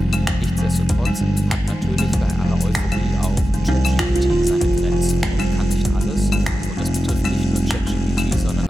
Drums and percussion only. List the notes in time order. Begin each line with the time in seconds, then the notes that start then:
0.13 closed hi-hat, cabasa, claves
0.27 finger snap, kick, closed hi-hat, cabasa
0.44 closed hi-hat, cabasa
0.75 cabasa
0.89 kick, closed hi-hat, cabasa
1.05 closed hi-hat, cabasa, claves
1.37 cabasa
1.51 finger snap, kick, closed hi-hat, cabasa
1.68 closed hi-hat, cabasa
1.98 closed hi-hat, cabasa, claves
2.13 kick, closed hi-hat, cabasa
2.30 closed hi-hat, cabasa
2.61 closed hi-hat, cabasa
2.75 finger snap, kick, closed hi-hat, cabasa
2.92 closed hi-hat, cabasa, claves
3.23 closed hi-hat, cabasa
3.37 kick, closed hi-hat, cabasa
3.54 closed hi-hat, cabasa
3.85 cabasa, claves
3.99 finger snap, kick, closed hi-hat, cabasa
4.16 closed hi-hat, cabasa
4.47 closed hi-hat, cabasa
4.61 kick, closed hi-hat, cabasa
4.78 closed hi-hat, cabasa
5.09 closed hi-hat, cabasa
5.23 finger snap, kick, closed hi-hat, cabasa
5.40 closed hi-hat, cabasa, claves
5.71 cabasa
5.85 kick, closed hi-hat, cabasa
6.01 closed hi-hat, cabasa
6.32 cabasa, claves
6.46 finger snap, kick, closed hi-hat, cabasa
6.63 closed hi-hat, cabasa
6.94 closed hi-hat, cabasa
7.09 kick, closed hi-hat, cabasa
7.25 closed hi-hat, cabasa, claves
7.56 closed hi-hat, cabasa
7.71 finger snap, kick, closed hi-hat, cabasa
7.87 closed hi-hat, cabasa
8.18 closed hi-hat, cabasa, claves
8.32 kick, closed hi-hat, cabasa
8.49 closed hi-hat, cabasa